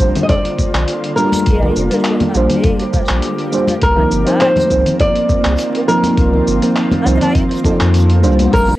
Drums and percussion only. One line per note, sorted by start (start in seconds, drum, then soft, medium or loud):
0.00 kick medium
0.00 shaker medium
0.16 closed hi-hat soft
0.16 low conga loud
0.16 shaker soft
0.29 kick loud
0.29 closed hi-hat medium
0.29 shaker soft
0.45 closed hi-hat soft
0.59 kick loud
0.59 high conga medium
0.59 shaker medium
0.75 clap medium
0.75 closed hi-hat soft
0.75 shaker soft
0.88 closed hi-hat medium
0.88 shaker soft
1.04 closed hi-hat soft
1.17 shaker medium
1.32 closed hi-hat soft
1.32 high conga loud
1.32 shaker soft
1.46 kick loud
1.46 closed hi-hat medium
1.46 shaker soft
1.63 low conga medium
1.76 shaker medium
1.91 closed hi-hat soft
1.91 shaker soft
2.05 clap medium
2.05 closed hi-hat medium
2.05 shaker soft
2.21 closed hi-hat soft
2.21 high conga loud
2.21 low conga loud
2.35 shaker medium
2.50 closed hi-hat soft
2.50 low conga medium
2.50 shaker soft
2.64 kick loud
2.64 closed hi-hat medium
2.64 shaker soft
2.80 closed hi-hat soft
2.94 kick loud
2.94 high conga medium
2.94 shaker medium
3.09 clap medium
3.09 closed hi-hat soft
3.09 shaker soft
3.22 closed hi-hat medium
3.22 shaker soft
3.39 closed hi-hat soft
3.53 shaker medium
3.67 closed hi-hat soft
3.67 high conga medium
3.67 shaker soft
3.82 kick loud
3.82 closed hi-hat medium
3.82 shaker soft
3.97 low conga medium
4.11 shaker medium
4.27 closed hi-hat soft
4.27 shaker soft
4.41 clap medium
4.41 closed hi-hat medium
4.41 shaker soft
4.56 closed hi-hat soft
4.56 high conga loud
4.56 low conga loud
4.70 kick medium
4.70 shaker medium
4.86 closed hi-hat soft
4.86 low conga medium
4.86 shaker medium
4.99 kick loud
4.99 closed hi-hat medium
4.99 shaker soft
5.15 closed hi-hat soft
5.29 kick loud
5.29 high conga medium
5.29 shaker medium
5.44 clap medium
5.44 closed hi-hat soft
5.44 shaker soft
5.58 closed hi-hat medium
5.58 shaker soft
5.75 closed hi-hat soft
5.89 shaker medium
6.03 closed hi-hat soft
6.03 high conga medium
6.03 shaker soft
6.17 kick loud
6.17 closed hi-hat medium
6.17 shaker soft
6.34 low conga medium
6.47 shaker medium
6.62 closed hi-hat soft
6.62 shaker soft
6.76 clap medium
6.76 closed hi-hat soft
6.76 shaker soft
6.91 closed hi-hat soft
6.91 high conga loud
6.91 low conga medium
7.06 shaker medium
7.21 closed hi-hat soft
7.21 low conga loud
7.21 shaker soft
7.35 kick loud
7.35 closed hi-hat medium
7.35 shaker soft
7.51 closed hi-hat soft
7.64 kick loud
7.64 high conga medium
7.64 shaker medium
7.80 clap medium
7.80 closed hi-hat soft
7.80 shaker soft
7.94 closed hi-hat medium
7.94 shaker soft
8.10 closed hi-hat soft
8.24 shaker medium
8.39 closed hi-hat soft
8.39 high conga medium
8.39 shaker soft
8.53 kick loud
8.53 closed hi-hat medium
8.53 shaker soft
8.67 low conga medium